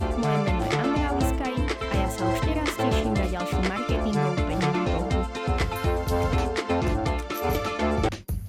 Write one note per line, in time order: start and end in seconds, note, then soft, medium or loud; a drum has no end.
0.00 0.16 D2 medium
0.00 0.34 A3 medium
0.00 0.34 D4 medium
0.00 0.34 F4 medium
0.00 0.34 G4 medium
0.00 4.83 A4 medium
0.00 1.18 D5 medium
0.00 1.17 F5 medium
0.00 1.18 D6 loud
0.11 muted clean electric guitar stroke soft
0.11 shaker medium
0.23 0.40 D3 loud
0.23 closed hi-hat loud
0.23 shaker medium
0.35 muted clean electric guitar stroke medium
0.35 shaker soft
0.47 0.74 A3 medium
0.47 0.61 D4 medium
0.47 0.74 D4 medium
0.47 0.74 F4 medium
0.47 0.59 F4 medium
0.47 0.74 A4 loud
0.47 0.58 A4 medium
0.47 kick loud
0.47 closed hi-hat medium
0.47 shaker soft
0.59 0.68 A2 medium
0.59 muted clean electric guitar stroke medium
0.59 shaker medium
0.72 0.80 D3 loud
0.72 muted clean electric guitar stroke soft
0.72 snare loud
0.72 clap loud
0.72 closed hi-hat loud
0.72 shaker medium
0.84 1.10 A3 medium
0.84 1.10 D4 medium
0.84 0.95 D4 medium
0.84 1.10 F4 medium
0.84 0.95 F4 medium
0.84 0.95 A4 medium
0.84 1.10 A4 loud
0.84 shaker medium
0.96 1.05 F2 medium
0.96 1.10 D4 medium
0.96 1.08 F4 medium
0.96 1.07 A4 loud
0.96 kick medium
0.96 open hi-hat medium
1.08 1.17 E2 medium
1.08 muted clean electric guitar stroke soft
1.08 shaker medium
1.20 1.29 A2 loud
1.20 1.73 A3 medium
1.20 1.34 C4 medium
1.20 1.73 C4 medium
1.20 1.73 E4 medium
1.20 1.35 E4 medium
1.20 1.73 A4 loud
1.20 1.35 A4 medium
1.20 2.90 C5 medium
1.20 2.90 E5 medium
1.20 2.90 C6 medium
1.20 kick loud
1.20 closed hi-hat loud
1.20 shaker medium
1.33 shaker medium
1.45 1.56 C4 medium
1.45 1.56 E4 medium
1.45 1.56 A4 medium
1.45 closed hi-hat medium
1.45 shaker medium
1.57 1.66 G2 medium
1.57 1.68 C4 medium
1.57 1.68 E4 medium
1.57 1.68 A4 medium
1.57 kick medium
1.57 shaker medium
1.69 muted clean electric guitar stroke soft
1.69 snare loud
1.69 clap loud
1.69 closed hi-hat medium
1.69 shaker medium
1.81 1.92 C4 medium
1.81 1.93 E4 medium
1.81 1.94 A4 loud
1.81 shaker soft
1.93 2.11 A2 medium
1.93 2.29 A3 medium
1.93 2.04 C4 medium
1.93 2.29 C4 medium
1.93 2.29 E4 medium
1.93 2.05 E4 medium
1.93 2.29 A4 loud
1.93 2.05 A4 medium
1.93 kick loud
1.93 closed hi-hat medium
1.93 shaker soft
2.06 muted clean electric guitar stroke soft
2.06 shaker medium
2.18 2.35 A2 loud
2.18 closed hi-hat loud
2.18 shaker medium
2.30 muted clean electric guitar stroke soft
2.30 shaker soft
2.42 2.60 G2 medium
2.42 2.69 A3 medium
2.42 2.56 C4 medium
2.42 2.69 C4 medium
2.42 2.69 E4 medium
2.42 2.54 E4 medium
2.42 2.69 A4 loud
2.42 2.53 A4 loud
2.42 kick loud
2.42 closed hi-hat medium
2.42 shaker soft
2.54 muted clean electric guitar stroke soft
2.54 shaker medium
2.67 muted clean electric guitar stroke soft
2.67 snare loud
2.67 clap loud
2.67 closed hi-hat loud
2.67 shaker medium
2.79 2.88 A2 medium
2.79 2.90 A3 medium
2.79 2.91 C4 medium
2.79 2.90 C4 medium
2.79 2.91 E4 medium
2.79 2.90 E4 medium
2.79 2.90 A4 medium
2.79 2.91 A4 loud
2.79 shaker medium
2.91 3.00 D2 loud
2.91 3.69 A3 loud
2.91 3.05 D4 medium
2.91 3.69 D4 medium
2.91 3.70 F4 medium
2.91 3.03 F4 medium
2.91 3.70 A4 loud
2.91 3.02 A4 loud
2.91 4.85 D5 medium
2.91 8.00 F5 medium
2.91 4.85 D6 medium
2.91 kick medium
2.91 open hi-hat medium
3.03 3.12 A2 medium
3.03 muted clean electric guitar stroke medium
3.03 shaker medium
3.15 3.24 D2 loud
3.15 3.29 D4 medium
3.15 3.30 F4 loud
3.15 3.30 A4 medium
3.15 kick loud
3.15 closed hi-hat loud
3.15 shaker medium
3.28 shaker medium
3.40 3.51 D4 medium
3.40 3.51 F4 medium
3.40 3.51 A4 medium
3.40 closed hi-hat medium
3.40 shaker soft
3.52 3.61 E2 medium
3.52 3.63 D4 medium
3.52 3.63 F4 medium
3.52 3.63 A4 medium
3.52 kick medium
3.52 shaker medium
3.64 muted clean electric guitar stroke soft
3.64 snare medium
3.64 clap loud
3.64 closed hi-hat medium
3.64 shaker medium
3.76 3.87 D4 medium
3.76 3.88 F4 medium
3.76 3.89 A4 medium
3.76 shaker medium
3.89 4.06 D2 loud
3.89 4.24 A3 medium
3.89 3.99 D4 medium
3.89 4.24 D4 medium
3.89 4.24 F4 medium
3.89 4.00 F4 medium
3.89 4.24 A4 loud
3.89 4.00 A4 medium
3.89 kick loud
3.89 closed hi-hat medium
3.89 shaker medium
4.01 muted clean electric guitar stroke soft
4.01 shaker medium
4.13 4.30 D3 loud
4.13 closed hi-hat loud
4.13 shaker medium
4.25 muted clean electric guitar stroke soft
4.25 shaker soft
4.37 4.64 A3 medium
4.37 4.51 D4 medium
4.37 4.64 D4 medium
4.37 4.64 F4 medium
4.37 4.50 F4 medium
4.37 4.64 A4 loud
4.37 4.48 A4 medium
4.37 kick loud
4.37 closed hi-hat medium
4.37 shaker soft
4.50 4.58 A2 medium
4.50 muted clean electric guitar stroke soft
4.50 shaker medium
4.62 4.71 D3 loud
4.62 muted clean electric guitar stroke soft
4.62 snare loud
4.62 clap loud
4.62 closed hi-hat loud
4.62 shaker medium
4.74 4.85 A3 medium
4.74 4.87 D4 medium
4.74 4.86 D4 medium
4.74 4.85 F4 medium
4.74 4.85 A4 medium
4.74 4.86 A4 loud
4.74 shaker medium
4.86 4.95 F2 loud
4.86 5.65 A3 loud
4.86 5.00 C4 medium
4.86 5.65 C4 medium
4.86 5.65 F4 medium
4.86 4.98 F4 loud
4.86 6.80 A4 medium
4.86 5.65 A4 loud
4.86 4.97 A4 loud
4.86 6.80 C5 medium
4.86 6.80 C6 medium
4.86 kick medium
4.86 open hi-hat medium
4.98 5.07 C2 medium
4.98 muted clean electric guitar stroke medium
4.98 shaker medium
5.10 5.20 F2 loud
5.10 5.24 C4 medium
5.10 5.25 F4 medium
5.10 5.25 A4 loud
5.10 kick loud
5.10 closed hi-hat loud
5.10 shaker medium
5.23 shaker medium
5.35 5.46 C4 medium
5.35 5.46 F4 medium
5.35 5.46 A4 medium
5.35 closed hi-hat medium
5.35 shaker medium
5.47 5.56 E2 medium
5.47 5.58 C4 medium
5.47 5.58 F4 medium
5.47 5.58 A4 medium
5.47 kick medium
5.47 shaker medium
5.59 muted clean electric guitar stroke soft
5.59 snare medium
5.59 clap loud
5.59 closed hi-hat medium
5.59 shaker medium
5.71 5.82 C4 medium
5.71 5.83 F4 medium
5.71 5.84 A4 loud
5.71 shaker soft
5.84 6.01 F2 loud
5.84 6.19 A3 medium
5.84 5.95 C4 medium
5.84 6.19 C4 medium
5.84 6.19 F4 medium
5.84 5.95 F4 medium
5.84 6.19 A4 loud
5.84 5.95 A4 medium
5.84 kick loud
5.84 closed hi-hat medium
5.84 shaker medium
5.96 muted clean electric guitar stroke medium
5.96 shaker medium
6.08 6.26 F2 loud
6.08 closed hi-hat loud
6.08 shaker medium
6.20 muted clean electric guitar stroke medium
6.20 shaker soft
6.32 6.50 E2 loud
6.32 6.59 A3 medium
6.32 6.46 C4 medium
6.32 6.59 C4 medium
6.32 6.59 F4 medium
6.32 6.45 F4 medium
6.32 6.59 A4 loud
6.32 6.44 A4 loud
6.32 kick loud
6.32 closed hi-hat medium
6.32 shaker soft
6.45 muted clean electric guitar stroke soft
6.45 shaker medium
6.57 muted clean electric guitar stroke soft
6.57 snare loud
6.57 clap loud
6.57 closed hi-hat loud
6.57 shaker medium
6.69 6.78 F2 loud
6.69 6.80 A3 medium
6.69 6.82 C4 medium
6.69 6.81 C4 medium
6.69 6.80 F4 medium
6.69 6.80 A4 medium
6.69 6.81 A4 loud
6.69 shaker medium
6.81 6.90 D2 loud
6.81 7.60 A3 loud
6.81 6.95 D4 medium
6.81 7.60 D4 medium
6.81 7.60 F4 medium
6.81 6.93 F4 medium
6.81 8.09 A4 medium
6.81 7.60 A4 loud
6.81 6.92 A4 medium
6.81 8.02 D5 medium
6.81 8.02 D6 medium
6.81 kick medium
6.81 open hi-hat medium
6.93 7.02 A2 medium
6.93 muted clean electric guitar stroke medium
6.93 shaker medium
7.05 7.15 D2 loud
7.05 7.19 D4 medium
7.05 7.20 F4 loud
7.05 7.20 A4 loud
7.05 kick loud
7.05 snare medium
7.05 closed hi-hat loud
7.05 shaker medium
7.18 shaker medium
7.30 7.41 D4 medium
7.30 7.41 F4 medium
7.30 7.41 A4 medium
7.30 snare medium
7.30 closed hi-hat medium
7.30 shaker medium
7.42 7.51 E2 medium
7.42 7.53 D4 medium
7.42 7.53 F4 medium
7.42 7.53 A4 medium
7.42 shaker medium
7.54 muted clean electric guitar stroke soft
7.54 snare medium
7.54 closed hi-hat medium
7.54 shaker medium
7.66 7.77 D4 medium
7.66 7.78 F4 medium
7.66 7.79 A4 medium
7.66 shaker soft
7.79 7.96 D2 loud
7.79 8.04 A3 medium
7.79 7.90 D4 medium
7.79 8.04 D4 medium
7.79 8.04 F4 medium
7.79 7.90 F4 medium
7.79 8.03 A4 loud
7.79 7.90 A4 medium
7.79 snare medium
7.79 closed hi-hat medium
7.79 shaker soft
7.91 muted clean electric guitar stroke soft
7.91 shaker medium
8.03 8.09 A2 loud
8.03 8.09 C4 medium
8.03 8.09 E4 medium
8.03 8.09 G4 medium
8.03 8.09 A4 loud
8.03 8.09 E5 medium
8.03 8.09 G5 medium
8.03 8.09 C6 medium
8.03 snare loud
8.03 closed hi-hat loud
8.03 shaker medium